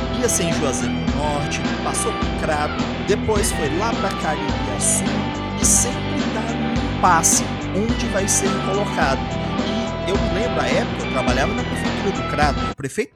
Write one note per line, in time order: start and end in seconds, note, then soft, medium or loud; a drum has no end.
0.00 0.18 E1 medium
0.00 0.52 E2 loud
0.00 0.52 B2 medium
0.00 0.24 E3 loud
0.00 0.25 G3 loud
0.00 0.26 E4 loud
0.00 0.51 E4 loud
0.00 0.27 G4 loud
0.23 0.46 E1 medium
0.23 0.53 E3 medium
0.23 0.54 G3 medium
0.23 0.55 E4 medium
0.23 shaker medium
0.28 0.55 G4 medium
0.39 shaker soft
0.51 0.75 E1 loud
0.51 1.65 E2 medium
0.51 0.95 B2 medium
0.51 0.69 E3 medium
0.51 0.68 G3 medium
0.51 snare loud
0.51 crash medium
0.51 shaker medium
0.55 0.68 E4 medium
0.55 0.66 G4 loud
0.66 0.81 E3 medium
0.66 0.81 G3 medium
0.66 0.82 E4 medium
0.66 0.82 G4 medium
0.81 1.03 E1 medium
0.81 1.91 G5 loud
0.81 muted overdriven electric guitar stroke soft
0.81 shaker loud
0.96 shaker soft
1.07 1.32 E1 loud
1.07 kick loud
1.07 snare loud
1.07 crash medium
1.07 shaker medium
1.23 1.35 E3 medium
1.23 1.38 G3 medium
1.23 1.38 E4 medium
1.23 1.40 G4 medium
1.36 1.60 E1 loud
1.36 1.53 E3 medium
1.36 1.53 G3 medium
1.36 1.52 E4 medium
1.36 1.51 G4 medium
1.51 1.65 E3 medium
1.51 1.67 G3 medium
1.51 1.67 E4 medium
1.51 1.69 G4 medium
1.64 2.12 B1 medium
1.64 2.08 E2 medium
1.64 2.09 B2 medium
1.64 1.82 E3 medium
1.64 1.82 G3 medium
1.64 1.80 E4 loud
1.64 snare loud
1.64 crash medium
1.64 shaker medium
1.69 1.80 G4 medium
1.80 1.93 E3 medium
1.80 1.95 G3 medium
1.80 1.95 E4 medium
1.80 1.97 G4 medium
1.94 2.11 E3 medium
1.94 2.10 G3 medium
1.94 2.09 E4 medium
1.94 2.08 G4 medium
1.94 2.08 D5 loud
1.94 shaker loud
2.08 2.22 E3 medium
2.08 2.24 G3 medium
2.08 2.24 E4 medium
2.08 2.25 G4 medium
2.08 2.23 D5 medium
2.22 2.45 E1 medium
2.22 2.77 E2 medium
2.22 2.78 B2 loud
2.22 2.50 E3 loud
2.22 2.52 G3 loud
2.22 2.52 E4 loud
2.22 2.54 G4 loud
2.22 2.78 G5 loud
2.22 kick loud
2.22 snare loud
2.22 crash medium
2.22 shaker medium
2.50 2.73 E1 medium
2.50 2.79 E3 medium
2.50 2.80 G3 medium
2.50 2.80 E4 medium
2.50 2.81 G4 medium
2.50 shaker loud
2.78 3.02 E1 medium
2.78 3.21 E2 medium
2.78 3.22 B2 medium
2.78 2.94 E3 medium
2.78 2.94 G3 medium
2.78 2.92 E4 loud
2.78 2.92 G4 medium
2.78 snare loud
2.78 crash medium
2.78 shaker medium
2.93 3.07 E3 medium
2.93 3.09 G3 medium
2.93 3.07 E4 medium
2.93 3.09 G4 medium
3.08 3.31 E1 medium
3.08 muted overdriven electric guitar stroke soft
3.08 shaker loud
3.23 shaker soft
3.36 3.59 E1 loud
3.36 3.51 B5 loud
3.36 kick loud
3.36 snare loud
3.36 crash medium
3.36 shaker medium
3.51 3.63 E3 medium
3.51 3.65 G3 medium
3.51 3.65 E4 medium
3.51 3.67 G4 medium
3.51 3.66 A#5 medium
3.64 3.87 E1 medium
3.64 3.81 E3 medium
3.64 3.80 G3 medium
3.64 3.78 E4 medium
3.64 3.78 G4 medium
3.64 3.79 A5 loud
3.64 shaker loud
3.78 3.93 E3 medium
3.78 3.94 G3 medium
3.78 3.94 E4 medium
3.78 3.95 G4 medium
3.78 shaker soft
3.82 3.96 G5 medium
3.92 4.38 B1 medium
3.92 4.35 E2 medium
3.92 4.35 B2 medium
3.92 4.09 E3 medium
3.92 4.09 G3 medium
3.92 4.07 E4 loud
3.92 4.07 G4 medium
3.92 snare loud
3.92 crash medium
3.92 shaker medium
3.96 4.09 E5 loud
4.08 4.20 E3 medium
4.08 4.22 G3 medium
4.08 4.23 E4 medium
4.08 4.24 G4 medium
4.08 4.22 D5 medium
4.21 4.37 E3 medium
4.21 4.37 G3 medium
4.21 4.35 E4 medium
4.21 4.34 G4 medium
4.21 4.37 B4 loud
4.21 shaker loud
4.34 4.49 E3 medium
4.34 4.50 G3 medium
4.34 4.48 E4 medium
4.34 4.52 G4 medium
4.34 4.50 A#4 medium
4.34 shaker soft
4.48 4.72 G1 medium
4.48 5.04 G2 medium
4.48 5.04 D3 loud
4.48 4.77 G3 medium
4.48 4.78 B3 loud
4.48 4.79 D4 loud
4.48 4.80 G4 loud
4.48 4.65 A4 medium
4.48 kick loud
4.48 snare loud
4.48 crash medium
4.48 shaker medium
4.66 4.82 G4 medium
4.77 5.00 G1 loud
4.77 5.06 G3 medium
4.77 5.06 B3 medium
4.77 5.06 D4 medium
4.77 5.07 G4 medium
4.77 shaker loud
4.82 4.95 E4 loud
4.93 5.07 D4 medium
4.93 shaker soft
5.04 5.28 G1 medium
5.04 6.19 G2 medium
5.04 5.48 D3 medium
5.04 5.22 G3 medium
5.04 5.21 B3 loud
5.04 5.19 D4 loud
5.04 5.18 G4 loud
5.04 snare loud
5.04 crash medium
5.04 shaker medium
5.10 6.18 D4 loud
5.18 5.34 G3 soft
5.18 5.34 B3 medium
5.18 5.34 D4 medium
5.18 5.34 G4 medium
5.34 5.57 G1 medium
5.34 muted overdriven electric guitar stroke soft
5.34 shaker loud
5.50 shaker soft
5.62 5.86 G1 medium
5.62 kick loud
5.62 snare loud
5.62 crash medium
5.62 shaker medium
5.76 5.90 G3 medium
5.76 5.91 B3 medium
5.76 5.91 D4 medium
5.76 5.93 G4 medium
5.91 6.14 G1 medium
5.91 6.07 G3 medium
5.91 6.06 B3 medium
5.91 6.04 D4 medium
5.91 6.04 G4 medium
5.91 shaker loud
6.04 6.20 G3 medium
6.04 6.21 B3 soft
6.04 6.20 D4 medium
6.04 6.22 G4 medium
6.19 6.66 D2 medium
6.19 6.62 G2 medium
6.19 6.62 D3 medium
6.19 6.35 G3 medium
6.19 6.35 B3 medium
6.19 6.33 D4 loud
6.19 6.32 G4 medium
6.19 snare loud
6.19 crash medium
6.19 shaker medium
6.32 6.47 G3 medium
6.32 6.48 B3 medium
6.32 6.48 D4 medium
6.32 6.50 G4 medium
6.47 6.64 G3 medium
6.47 6.63 B3 medium
6.47 6.61 D4 medium
6.47 6.61 G4 medium
6.47 shaker loud
6.61 6.77 G3 medium
6.61 6.77 B3 medium
6.61 6.77 D4 medium
6.61 6.78 G4 medium
6.75 6.98 G1 medium
6.75 7.30 G2 medium
6.75 7.31 D3 loud
6.75 7.04 G3 loud
6.75 7.04 B3 medium
6.75 7.05 D4 loud
6.75 7.07 G4 loud
6.75 kick loud
6.75 snare loud
6.75 crash medium
6.75 shaker medium
7.04 7.27 G1 medium
7.04 7.33 G3 medium
7.04 7.34 B3 medium
7.04 7.33 D4 medium
7.04 7.35 G4 medium
7.04 shaker loud
7.18 shaker soft
7.31 7.56 G1 medium
7.31 7.74 G2 loud
7.31 7.75 D3 loud
7.31 7.48 G3 loud
7.31 7.48 B3 loud
7.31 7.45 D4 loud
7.31 snare loud
7.31 crash medium
7.31 shaker medium
7.35 7.45 G4 loud
7.45 7.60 G3 medium
7.45 7.60 B3 medium
7.45 7.59 D4 medium
7.45 7.61 G4 medium
7.60 7.84 G1 medium
7.60 muted overdriven electric guitar stroke soft
7.60 shaker medium
7.75 shaker soft
7.89 8.12 G1 loud
7.89 8.04 B5 loud
7.89 kick loud
7.89 snare loud
7.89 crash medium
7.89 shaker medium
8.02 8.16 G3 medium
8.02 8.16 B3 medium
8.02 8.17 D4 medium
8.02 8.19 G4 medium
8.06 8.18 A5 medium
8.16 8.40 G1 loud
8.16 8.34 G3 medium
8.16 8.33 B3 medium
8.16 8.31 D4 medium
8.16 8.30 G4 loud
8.16 8.35 A5 loud
8.16 shaker medium
8.31 8.45 G3 medium
8.31 8.46 B3 medium
8.31 8.46 D4 medium
8.31 8.48 G4 medium
8.35 8.47 G5 medium
8.45 8.91 D2 medium
8.45 8.88 G2 medium
8.45 8.88 D3 medium
8.45 8.62 G3 loud
8.45 8.61 B3 loud
8.45 8.59 D4 medium
8.45 8.59 G4 loud
8.45 8.60 E5 medium
8.45 snare loud
8.45 crash medium
8.45 shaker medium
8.59 8.73 G3 medium
8.59 8.74 B3 medium
8.59 8.74 D4 medium
8.59 8.76 G4 medium
8.64 8.76 D5 medium
8.73 8.90 G3 medium
8.73 8.90 B3 medium
8.73 8.88 D4 medium
8.73 8.87 G4 loud
8.73 8.89 B4 loud
8.73 shaker loud
8.88 9.02 G3 medium
8.88 9.03 B3 medium
8.88 9.01 D4 medium
8.88 9.04 G4 medium
8.88 9.00 A4 medium
9.01 9.24 E1 medium
9.01 9.57 E2 loud
9.01 9.57 B2 loud
9.01 9.28 E3 medium
9.01 9.30 G3 loud
9.01 9.30 B3 loud
9.01 9.31 G4 loud
9.01 9.17 A4 loud
9.01 kick loud
9.01 snare loud
9.01 crash medium
9.01 shaker medium
9.17 9.28 G4 medium
9.28 9.53 E1 medium
9.28 9.59 E3 medium
9.28 9.59 G3 medium
9.28 9.59 B3 medium
9.28 9.43 E4 loud
9.28 9.60 G4 medium
9.28 shaker medium
9.44 9.58 D4 medium
9.44 shaker soft
9.57 9.81 E1 medium
9.57 10.71 E2 medium
9.57 10.01 B2 loud
9.57 9.75 E3 loud
9.57 9.74 G3 loud
9.57 9.73 B3 loud
9.57 10.68 E4 loud
9.57 9.71 G4 loud
9.57 snare loud
9.57 crash medium
9.57 shaker medium
9.72 9.86 E3 medium
9.72 9.87 G3 medium
9.72 9.87 B3 medium
9.72 9.88 G4 medium
9.86 10.09 E1 medium
9.86 muted overdriven electric guitar stroke soft
9.86 shaker loud
10.02 shaker soft
10.14 10.38 E1 medium
10.14 kick loud
10.14 snare loud
10.14 crash medium
10.14 shaker medium
10.30 10.42 E3 medium
10.30 10.44 G3 medium
10.30 10.44 B3 medium
10.30 10.46 G4 medium
10.43 10.66 E1 medium
10.43 10.60 E3 medium
10.43 10.59 G3 medium
10.43 10.57 B3 medium
10.43 10.57 G4 medium
10.43 shaker loud
10.57 10.73 E3 medium
10.57 10.74 G3 medium
10.57 10.73 B3 medium
10.57 10.75 G4 medium
10.71 11.18 B1 medium
10.71 11.15 E2 medium
10.71 11.15 B2 medium
10.71 10.89 E3 loud
10.71 10.88 G3 medium
10.71 10.86 B3 loud
10.71 10.85 G4 loud
10.71 snare loud
10.71 crash medium
10.71 shaker medium
10.86 11.01 E3 medium
10.86 11.02 G3 medium
10.86 11.02 B3 medium
10.86 11.04 G4 medium
11.00 11.19 E3 medium
11.00 11.18 G3 medium
11.00 11.17 B3 medium
11.00 shaker loud
11.04 11.15 G4 medium
11.04 11.30 D6 loud
11.16 11.29 E3 medium
11.16 11.29 G3 medium
11.16 11.30 B3 medium
11.16 11.30 G4 medium
11.27 11.52 E1 medium
11.27 11.85 E2 loud
11.27 11.85 B2 medium
11.27 11.56 E3 loud
11.27 11.58 G3 loud
11.27 11.59 B3 loud
11.27 11.43 B5 loud
11.27 kick loud
11.27 snare loud
11.27 crash medium
11.27 shaker medium
11.32 11.60 G4 loud
11.44 11.58 D6 medium
11.58 11.81 E1 medium
11.58 11.87 E3 medium
11.58 11.87 G3 medium
11.58 11.88 B3 medium
11.58 11.88 G4 medium
11.58 11.71 B5 loud
11.58 shaker medium
11.75 11.87 A#5 medium
11.84 12.09 E1 loud
11.84 12.28 E2 medium
11.84 12.29 B2 medium
11.84 12.03 E3 medium
11.84 12.01 G3 medium
11.84 12.02 A5 loud
11.84 snare loud
11.84 crash medium
11.84 shaker medium
11.89 12.00 B3 medium
11.89 11.99 G4 medium
12.00 12.15 E3 medium
12.00 12.15 G3 medium
12.00 12.15 B3 medium
12.00 12.15 G4 medium
12.00 12.15 G5 loud
12.15 12.37 E1 medium
12.15 12.74 E5 loud
12.15 muted overdriven electric guitar stroke soft
12.15 shaker loud
12.42 12.65 E1 loud
12.42 kick loud
12.42 snare medium
12.42 shaker medium
12.56 12.72 G3 medium
12.56 12.73 B3 medium
12.56 12.74 G4 medium
12.56 snare medium
12.61 12.71 E3 medium